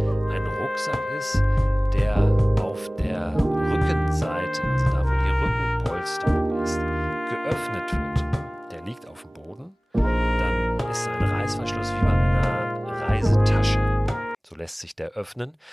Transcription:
Already playing: upright bass G#1, upright piano G#3 D#4 G4 A#4 C5
0.06 muted trumpet D5, cajon slap
0.12 muted trumpet C5
0.53 cajon slap
0.93 cajon slap
1.34 upright bass G1, cajon slap
1.57 cajon bass
1.76 cajon slap
1.98 cajon bass
2.15 upright bass G#1, upright piano G#3 D#4 G4 A#4, cajon slap
2.20 upright piano B4
2.26 upright piano C5
2.39 cajon bass
2.57 cajon slap
2.98 upright bass D2, cajon slap
3.34 upright piano D#3 A#3, muted trumpet G#4
3.39 upright bass D#2, upright piano D4 F4, muted trumpet G4, cajon bass
3.45 upright piano G4
3.81 cajon bass
4.22 muted trumpet C5, cajon slap
4.62 upright bass C2, cajon slap
4.86 cajon bass
5.03 muted trumpet A#4, cajon slap
5.45 upright bass A#1, cajon slap
5.86 muted trumpet G4, cajon slap
6.23 upright piano A#3 D#4, cajon bass
6.27 upright bass D#2, upright piano D4 F4
6.33 upright piano G4
6.52 muted trumpet F4
6.68 cajon slap
7.10 cajon slap
7.51 cajon slap
7.92 upright bass D2, cajon slap
8.16 cajon bass
8.33 cajon bass, cajon slap
9.94 upright bass A#1, upright piano A#2 A#3, muted trumpet A#4, cajon slap
9.99 upright piano D#4 G#4
10.04 upright piano C5
10.39 cajon slap
10.79 muted trumpet G#4, finger snap, cajon slap
11.20 upright bass G1, cajon slap
11.61 muted trumpet F4, cajon slap
12.01 upright bass F1, upright piano A#2 A#3 D#4, cajon slap
12.05 upright piano G#3 C5
12.43 finger snap, cajon slap
12.84 muted trumpet G4
13.08 upright bass G1
13.21 upright piano A#3 D#4, muted trumpet A#4, cajon slap
13.25 upright bass G#1, upright piano F4, muted trumpet G#4
13.32 upright piano C5
13.67 cajon slap
14.08 muted trumpet A#4, finger snap, cajon slap

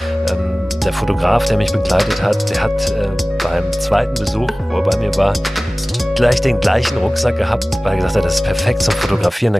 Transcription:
Already playing: 808-style bass D#2, harp B4 C#5 D#5
0.27 harp D#5, closed hi-hat
0.38 harp E5
0.60 808-style bass B1
0.71 808-style bass D#2, closed hi-hat
0.82 808-style bass G#1, harp G#5, closed hi-hat
1.03 harp B4
1.14 808-style bass G#1
1.25 harp C#5
1.46 harp D#5, closed hi-hat
1.68 808-style bass G#2, harp C#5, closed hi-hat
1.79 808-style bass G#1
1.90 808-style bass G#1, closed hi-hat
2.00 harp B4, clap, closed hi-hat
2.11 harp C#5, clap
2.22 808-style bass G#2
2.33 closed hi-hat
2.40 closed hi-hat
2.47 closed hi-hat
2.54 808-style bass G#1, harp C#5, closed hi-hat
2.76 harp B4
2.87 808-style bass G#1, closed hi-hat
2.98 harp C#5
3.19 808-style bass G#1, closed hi-hat
3.30 harp D#5
3.41 harp C#5, clap, closed hi-hat
3.73 harp D#5, closed hi-hat
3.84 harp E5
4.16 closed hi-hat
4.27 808-style bass G#1, harp G#5, closed hi-hat
4.48 808-style bass F#1, harp B4, cross-stick
4.59 808-style bass D#2
4.70 harp C#5
4.81 808-style bass G#2
4.92 808-style bass G#1, harp D#5, closed hi-hat
5.13 harp D#5, closed hi-hat
5.35 808-style bass G#1, closed hi-hat
5.46 clap, closed hi-hat
5.56 808-style bass D#2, clap
5.67 808-style bass G#1
5.78 closed hi-hat, open hi-hat
5.83 closed hi-hat
5.89 808-style bass B2, closed hi-hat
5.94 closed hi-hat
6.00 808-style bass G#1, harp C#5, closed hi-hat
6.21 harp B4
6.32 808-style bass G#1, closed hi-hat
6.43 harp C#5
6.64 808-style bass D#2, closed hi-hat
6.76 harp D#5
6.86 harp C#5, clap, closed hi-hat
7.18 harp D#5, closed hi-hat
7.29 harp E5
7.51 808-style bass B1
7.62 808-style bass D#2, closed hi-hat
7.72 808-style bass G#1, harp G#5, closed hi-hat
7.94 harp B4
8.05 808-style bass G#1
8.15 harp C#5
8.37 harp D#5, closed hi-hat
8.58 808-style bass G#2, harp C#5, closed hi-hat
8.69 808-style bass G#1
8.80 808-style bass G#1, closed hi-hat
8.91 harp B4, clap, closed hi-hat
9.02 harp C#5, clap
9.13 808-style bass G#2
9.23 closed hi-hat

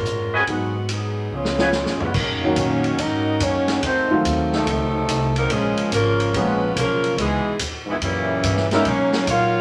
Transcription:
Already playing: upright bass G#2, saxophone section G#3 C#4 F4 A#4
0.05 hi-hat pedal
0.33 trumpet section F#4 B4 D#5 G#5
0.38 saxophone section F3 C4 C#4 G#4
0.47 upright bass G#2, grand piano F#3 B3 D#4 G#4, kick, ride
0.52 saxophone section D#3 G#3 B3 F#4
0.89 saxophone section F#3 B3 D#4 G#4, hi-hat pedal, ride
1.31 upright bass C#2, trombone section F3 G#3 C#4
1.35 saxophone section B3 F4 G#4 C#5
1.45 snare
1.58 grand piano F3 B3 C#4 G#4, trumpet section F4 B4 C#5 G#5, snare
1.72 snare, hi-hat pedal
1.86 upright bass G#2, snare
2.00 upright bass F2, trombone section F3 G#3 B3, saxophone section G#3 B4, floor tom
2.05 saxophone section C#4 F4
2.14 upright bass F#2, trombone section C#3 D#3 A#3, saxophone section F#3 C#4 D#4 A#4, kick, crash
2.43 grand piano D#3 F#3 A#3 C#4 F#4, muted upright bass stroke
2.56 upright bass A#2, trombone section D#3 A#3 C#4, saxophone section C#5, kick, hi-hat pedal, ride
2.60 saxophone section A#3 D#4 F#4
2.84 ride
2.98 upright bass G#2, trombone section D#3 A#3 D#4, saxophone section C#4 F#4 A#4 D#5, kick, ride
3.40 upright bass F#2, trombone section D#3 A#3 C#4, saxophone section A#3 D#4 F#4 C#5, kick, hi-hat pedal, ride
3.68 snare, ride
3.82 upright bass F2, trombone section D#3 A3 C4, saxophone section A3 D#4 F#4 C5, kick, ride
4.11 grand piano D#3 F#3 A3 C4 F4
4.25 upright bass D#2, kick, hi-hat pedal, ride
4.53 trombone section C3 D#3 A3, saxophone section F#3 C4 D#4 A4, snare
4.66 upright bass C#2, trombone section C3 D#3 A3, saxophone section F#3 C4 D#4 A4, kick, ride
5.08 upright bass C2, kick, hi-hat pedal, ride
5.36 saxophone section F#3 C4 D#4 A#4, trombone section A#3, ride
5.50 upright bass A#1, trombone section C#3 F3 G#3, saxophone section F3 A#3 C#4 G#4, kick, ride
5.77 ride
5.92 upright bass G#1, trombone section C#3 F3 A#3, saxophone section G#3 C#4 F4 A#4, kick, hi-hat pedal, ride
6.20 ride
6.34 upright bass A#1, trombone section F3 G#3 B3, grand piano F3 G#3 A#3 C#4 G#4, saxophone section G#3 C#4 F4 B4, kick, ride
6.74 upright bass B1, trombone section C#3 F3 A#3, kick, hi-hat pedal, ride
6.79 saxophone section G#3 C#4 F4 A#4
7.04 ride
7.16 upright bass C#2, trombone section B2 E3 G#3, kick, ride
7.21 saxophone section E3 B3 D#4 G#4
7.59 upright bass D#2, kick, hi-hat pedal, ride
7.86 trombone section G#2 B2 E3
7.90 saxophone section D#3 G#3 B3 E4
8.01 upright bass F#2, trombone section A#2 C#3 E3, saxophone section G3 A#3 C#4 E4, kick, ride
8.43 upright bass G2, kick, hi-hat pedal, ride
8.57 snare
8.71 grand piano G#3 B3 C#4 D#4 A#4, trombone section A#3 C#4 E4, saxophone section C#4 E5, snare, ride
8.75 saxophone section G4 A#4
8.84 upright bass B2, trombone section F#3 A#3 C#4, kick, ride
8.88 saxophone section A#3 D#4 F#4 C#5
9.13 snare
9.26 upright bass A#2, trombone section F#3 A#3 F4, saxophone section F5, kick, hi-hat pedal, ride
9.30 saxophone section D#4 A#4 C#5

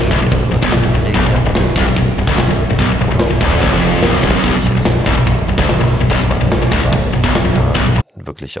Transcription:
0.00 fingered electric bass B0, distorted electric guitar B1
0.11 fingered electric bass D1, distorted electric guitar D2, kick
0.22 fingered electric bass B0, distorted electric guitar B1
0.32 fingered electric bass B0, distorted electric guitar B1, kick, open hi-hat
0.51 fingered electric bass B0, distorted electric guitar B1
0.62 fingered electric bass B0, distorted electric guitar B1, kick
0.72 fingered electric bass B0, distorted electric guitar B1, snare, open hi-hat
0.83 fingered electric bass B0, distorted electric guitar B1
0.94 fingered electric bass B0, distorted electric guitar B1
1.14 fingered electric bass B0, distorted electric guitar B1, kick, open hi-hat
1.24 fingered electric bass B0, distorted electric guitar B1
1.33 fingered electric bass B0, distorted electric guitar B1
1.45 fingered electric bass B0, distorted electric guitar B1
1.55 fingered electric bass B0, distorted electric guitar B1, snare, open hi-hat
1.76 fingered electric bass C1, distorted electric guitar C2, kick
1.86 fingered electric bass B0, distorted electric guitar B1
1.96 fingered electric bass B0, distorted electric guitar B1, kick, open hi-hat
2.16 fingered electric bass B0, distorted electric guitar B1
2.27 fingered electric bass D1, distorted electric guitar D2, kick
2.37 fingered electric bass B0, distorted electric guitar B1, snare, open hi-hat
2.47 fingered electric bass B0, distorted electric guitar B1
2.68 fingered electric bass B0, distorted electric guitar B1
2.78 fingered electric bass B0, distorted electric guitar B1, kick, open hi-hat
2.90 fingered electric bass B0, distorted electric guitar B1
2.99 fingered electric bass B0, distorted electric guitar B1
3.10 fingered electric bass B0, distorted electric guitar B1
3.19 snare, open hi-hat
3.30 fingered electric bass B0, distorted electric guitar B1
3.41 fingered electric bass D1, distorted electric guitar D2, kick
3.61 fingered electric bass B0, distorted electric guitar B1, kick, open hi-hat
3.72 fingered electric bass F1, distorted electric guitar F2
4.02 fingered electric bass B0, distorted electric guitar B1, snare, open hi-hat
4.23 fingered electric bass C1, distorted electric guitar C2, kick
4.33 fingered electric bass F#1, distorted electric guitar F#2
4.43 fingered electric bass B0, distorted electric guitar B1, kick, open hi-hat
4.55 fingered electric bass B0, distorted electric guitar B1
4.65 fingered electric bass B0, distorted electric guitar B1
4.75 fingered electric bass B0, distorted electric guitar B1
4.85 fingered electric bass B0, distorted electric guitar B1, snare, open hi-hat
5.06 fingered electric bass C1, distorted electric guitar C2, kick
5.16 fingered electric bass B0, distorted electric guitar B1
5.27 fingered electric bass B0, distorted electric guitar B1, kick, open hi-hat
5.48 fingered electric bass B0, distorted electric guitar B1
5.58 fingered electric bass D1, distorted electric guitar D2, kick
5.69 fingered electric bass B0, distorted electric guitar B1, snare, open hi-hat
5.79 fingered electric bass B0, distorted electric guitar B1
6.01 fingered electric bass B0, distorted electric guitar B1
6.10 fingered electric bass B0, distorted electric guitar B1, kick, open hi-hat
6.20 fingered electric bass B0, distorted electric guitar B1
6.30 fingered electric bass B0, distorted electric guitar B1
6.41 fingered electric bass B0, distorted electric guitar B1
6.51 snare, open hi-hat
6.61 fingered electric bass B0, distorted electric guitar B1
6.71 fingered electric bass D1, distorted electric guitar D2, kick
6.82 fingered electric bass B0, distorted electric guitar B1
6.93 fingered electric bass B0, distorted electric guitar B1, kick, open hi-hat
7.13 fingered electric bass B0, distorted electric guitar B1
7.24 fingered electric bass B0, distorted electric guitar B1, kick
7.34 fingered electric bass B0, distorted electric guitar B1, snare, open hi-hat
7.44 fingered electric bass B0, distorted electric guitar B1
7.55 fingered electric bass B0, distorted electric guitar B1
7.74 fingered electric bass B0, distorted electric guitar B1, kick, open hi-hat
7.86 fingered electric bass B0, distorted electric guitar B1
7.95 fingered electric bass B0, distorted electric guitar B1

